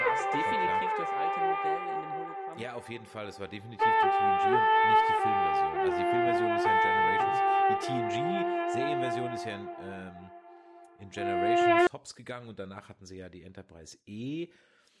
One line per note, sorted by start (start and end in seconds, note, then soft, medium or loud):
0.08 0.21 A4 medium
0.19 0.34 G4 medium
0.32 0.88 A4 medium
0.86 2.36 G4 medium
3.80 4.04 A4 medium
4.02 4.54 G4 medium
4.53 5.20 A4 medium
5.21 5.71 G4 medium
5.75 6.66 F4 medium
6.65 7.21 A4 medium
7.20 7.83 G4 medium
7.82 9.88 F4 medium
11.19 11.87 F4 loud